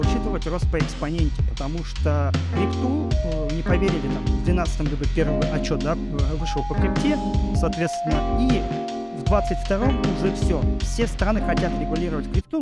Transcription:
0.01 808-style bass F1, tine electric piano G#3 C4 D#4, kick, ride
0.05 tine electric piano G4
0.42 ride
0.62 kick
0.80 snare, open hi-hat
1.18 808-style bass F1, kick, ride
1.39 kick
1.57 ride
1.78 ride
1.96 808-style bass F2, ride
2.34 snare, ride
2.53 tine electric piano A#3 C#4 F4 G4, snare
2.73 ride
3.11 808-style bass F1, vibraphone D#5, kick, ride
3.32 ride
3.49 ride
3.66 tine electric piano G#3 C4
3.70 tine electric piano D#4 G4, kick
3.88 snare, ride
4.09 snare
4.26 808-style bass F1, kick, ride
4.47 kick
4.65 808-style bass F1, ride
4.86 snare
5.04 808-style bass F1, ride
5.20 tine electric piano G#3 C4
5.24 tine electric piano C#4 F4, vibraphone D#5
5.42 snare, ride
5.80 ride
6.19 808-style bass F1, kick, ride
6.40 vibraphone G#5
6.57 ride
6.74 tine electric piano G#3 C4, kick
6.79 tine electric piano G3 D#4
6.95 vibraphone G#5, snare, open hi-hat
7.34 808-style bass F1, kick, ride
7.55 vibraphone F5, kick
7.73 ride
7.93 ride
8.07 tine electric piano A#3 C#4
8.11 808-style bass F1, tine electric piano F4 G4, ride
8.32 808-style bass G1
8.49 snare, ride
8.71 snare
8.88 ride
9.26 808-style bass F1, vibraphone F5, kick, ride
9.47 ride
9.65 ride
9.82 tine electric piano G#3 C4, kick
9.87 tine electric piano D#4 G4
10.04 snare, ride
10.25 snare
10.42 808-style bass F1, kick, ride
10.62 kick
10.80 808-style bass F1, ride
11.01 snare
11.19 808-style bass F1, ride
11.35 tine electric piano G#3 C4
11.40 tine electric piano C#4 F4, vibraphone F5
11.57 snare, ride
11.96 ride
12.34 808-style bass F1, kick, ride

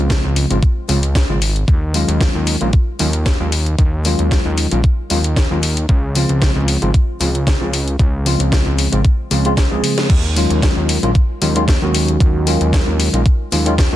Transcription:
Already playing: analog synth bass C#2, tine electric piano C#3 F3 G#3 C4 F4
0.10 kick, snare, closed hi-hat
0.24 analog synth bass C#2
0.36 open hi-hat
0.50 analog synth bass G#1, tine electric piano C#3 F3 G#3 C4 F4, closed hi-hat
0.63 kick, closed hi-hat
0.89 analog synth bass C#2, tine electric piano C#3 F3 G#3 C4 F4, open hi-hat
1.03 closed hi-hat
1.15 kick, snare, closed hi-hat
1.29 analog synth bass G#1, tine electric piano C#3 F3 G#3 C4 F4
1.42 open hi-hat
1.56 closed hi-hat
1.68 analog synth bass D#2, kick, closed hi-hat
1.93 tine electric piano D#3 F#3 G#3 C#4 F4, open hi-hat
2.08 analog synth bass D#2, closed hi-hat
2.21 kick, snare, closed hi-hat
2.35 analog synth bass D#2
2.47 open hi-hat
2.61 analog synth bass A#1, tine electric piano D#3 F#3 G#3 C#4 F4, closed hi-hat
2.73 kick, closed hi-hat
2.99 analog synth bass D#2, tine electric piano D#3 F#3 G#3 C#4 F4, open hi-hat
3.13 closed hi-hat
3.26 kick, snare, closed hi-hat
3.40 analog synth bass D#2, tine electric piano D#3 F#3 G#3 C#4 F4
3.52 open hi-hat
3.66 closed hi-hat
3.79 analog synth bass D#2, kick, closed hi-hat
4.04 tine electric piano D#3 F#3 G#3 C#4 F4, open hi-hat
4.19 analog synth bass D#2, closed hi-hat
4.31 kick, snare, closed hi-hat
4.45 analog synth bass D#2
4.58 open hi-hat
4.71 analog synth bass A#1, tine electric piano D#3 F#3 G#3 C#4 F4, closed hi-hat
4.84 kick, closed hi-hat
5.10 analog synth bass D#2, tine electric piano D#3 F#3 G#3 C#4 F4, open hi-hat
5.24 closed hi-hat
5.36 kick, snare, closed hi-hat
5.50 analog synth bass D#2, tine electric piano D#3 F#3 G#3 C#4 F4
5.63 open hi-hat
5.77 closed hi-hat
5.89 analog synth bass C#2, kick, closed hi-hat
6.15 tine electric piano C#3 F3 G#3 C4 F4, open hi-hat
6.29 analog synth bass C#2, closed hi-hat
6.42 kick, snare, closed hi-hat
6.56 analog synth bass C#2
6.68 open hi-hat
6.82 analog synth bass G#1, tine electric piano C#3 F3 G#3 C4 F4, closed hi-hat
6.94 kick, closed hi-hat
7.20 analog synth bass C#2, tine electric piano C#3 F3 G#3 C4 F4, open hi-hat
7.35 closed hi-hat
7.47 kick, snare, closed hi-hat
7.60 analog synth bass C#2, tine electric piano C#3 F3 G#3 C4 F4
7.73 open hi-hat
7.88 closed hi-hat
7.99 analog synth bass C#2, kick, closed hi-hat
8.25 tine electric piano C#3 F3 G#3 C4 F4, open hi-hat
8.40 analog synth bass C#2, closed hi-hat
8.52 kick, snare, closed hi-hat
8.66 analog synth bass C#2
8.79 open hi-hat
8.92 analog synth bass G#1, tine electric piano C#3 F3 G#3 C4 F4, closed hi-hat
9.05 kick, closed hi-hat
9.31 analog synth bass C#2, tine electric piano C#3 F3 G#3 C4 F4, open hi-hat
9.45 tine electric piano C#3 F3 G#3 C4 F4, closed hi-hat
9.57 kick, snare, closed hi-hat
9.71 analog synth bass C#2, tine electric piano C#3 F3 G#3 C4 G#4
9.84 open hi-hat
9.98 snare, closed hi-hat
10.10 analog synth bass D#2, kick, closed hi-hat, crash
10.35 tine electric piano D#3 F#3 G#3 C#4 F4, open hi-hat
10.50 analog synth bass D#2, closed hi-hat
10.62 kick, snare, closed hi-hat
10.77 analog synth bass D#2
10.89 open hi-hat
11.03 analog synth bass A#1, tine electric piano D#3 F#3 G#3 C#4 F4, closed hi-hat
11.15 kick, closed hi-hat
11.41 analog synth bass D#2, tine electric piano D#3 F#3 G#3 C#4 F4, open hi-hat
11.55 tine electric piano D#3 F#3 G#3 C#4 F4, closed hi-hat
11.68 kick, snare, closed hi-hat
11.81 analog synth bass D#2, tine electric piano D#3 F#3 G#3 C#4 F#4
11.95 open hi-hat
12.08 closed hi-hat
12.20 analog synth bass D#2, kick, closed hi-hat
12.46 tine electric piano D#3 F#3 G#3 C#4 F4, open hi-hat
12.61 analog synth bass D#2, closed hi-hat
12.73 kick, snare, closed hi-hat
12.87 analog synth bass D#2
13.00 open hi-hat
13.13 analog synth bass A#1, tine electric piano D#3 F#3 G#3 C#4 F4, closed hi-hat
13.26 kick, closed hi-hat
13.52 analog synth bass D#2, tine electric piano D#3 F#3 G#3 C#4 F4, open hi-hat
13.66 tine electric piano D#3 F#3 G#3 C#4 F4, closed hi-hat
13.78 kick, snare, closed hi-hat
13.92 tine electric piano D#3

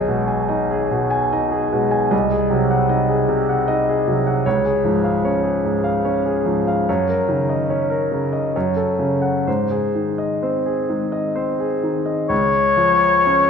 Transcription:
Already playing: grand piano B1 G#4 D#5
0.08 grand piano B2 G#3
0.28 grand piano G#5
0.49 grand piano D#4 D#5
0.71 grand piano G#4
0.91 grand piano B2
1.10 grand piano G#5
1.33 grand piano D#4 D#5
1.52 grand piano G#4
1.72 grand piano B2 G#3
1.91 grand piano G#5
2.11 grand piano C2 D#5
2.31 grand piano G#4
2.50 grand piano C3 F#3
2.71 grand piano F#5
2.89 grand piano D#4 D#5
3.09 grand piano G#4
3.29 grand piano C3
3.49 grand piano F#5
3.68 grand piano D#4 D#5
3.89 grand piano G#4
4.08 grand piano C3 F#3
4.27 grand piano F#5
4.46 grand piano C#2 C#5
4.65 grand piano G#4
4.84 grand piano G#2 F3
5.04 grand piano F5
5.25 grand piano C#4 C#5
5.43 grand piano G#4
5.64 grand piano G#2
5.84 grand piano F5
6.05 grand piano C#4 C#5
6.26 grand piano G#4
6.46 grand piano G#2 F3
6.67 grand piano F5
6.89 grand piano F#2 C#5
7.09 grand piano A#4
7.28 grand piano C#3 D#3
7.49 grand piano D#5
7.70 grand piano C#4 C#5
7.90 grand piano A#4
8.12 grand piano C#3
8.33 grand piano D#5
8.56 grand piano F#2 C#5
8.76 grand piano A4
8.99 grand piano C#3 C#4
9.22 grand piano F#5
9.47 grand piano G#2 C5
9.71 grand piano G#4
9.95 grand piano D#3
10.18 grand piano D#5
10.42 grand piano C4 C5
10.66 grand piano G#4
10.89 grand piano D#3 G#3
11.12 grand piano D#5
11.35 grand piano C4 C5
11.60 grand piano G#4
11.83 grand piano D#3
12.06 grand piano D#5
12.29 grand piano C#2, oboe C#5
12.77 grand piano F3
13.26 grand piano C#4

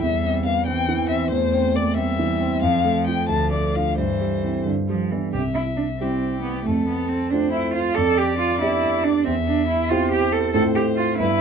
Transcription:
0.02 grand piano E2, cello G3, violin E5
0.25 grand piano C4
0.46 grand piano B3, violin F5
0.66 cello E3, grand piano C4, violin G5
0.89 grand piano E3
1.10 grand piano C4, violin E5
1.31 grand piano E2, cello A3, violin C5
1.54 grand piano C4
1.75 grand piano A#3, violin D5
1.97 cello G3, grand piano C4, violin E5
2.19 grand piano E3
2.41 grand piano C4
2.62 grand piano F2, cello F3, violin F5
2.84 grand piano A3
3.07 grand piano C4 F4, violin G5
3.28 grand piano D2, cello F3, violin A5
3.52 grand piano A3, violin D5
3.75 grand piano D4 F4, violin F5
3.98 grand piano G2, cello E3, violin C5
4.21 grand piano G3
4.44 grand piano C4 E4
4.65 grand piano G2, cello D3
4.88 cello F3, grand piano G3
5.11 cello E3, grand piano B3 D4
5.33 grand piano C2, cello G4, violin E5
5.54 cello E4
5.77 cello D4
5.99 grand piano G3 C4 E4, cello C4, violin G4
6.43 cello B3
6.65 grand piano F2, cello A3, violin A4
6.88 cello B3
7.09 cello C4
7.30 grand piano A3 C4 F4, cello D4, violin C5
7.52 cello E4
7.74 cello F4
7.95 grand piano F2, cello A4, violin D5
8.17 cello G4
8.39 cello F4
8.61 grand piano B3 D4 G4, cello E4
9.04 cello D4
9.25 grand piano E2, cello C4, violin E5
9.47 cello D4
9.68 cello E4
9.89 grand piano C4 E4 G4, cello F4, violin C5
10.11 cello G4
10.33 cello A4
10.54 grand piano A2 C4 F4 A4, cello A4, violin C5
10.75 cello G4
10.96 cello F4
11.18 grand piano G2 B3 E4 B4, cello E4, violin B4

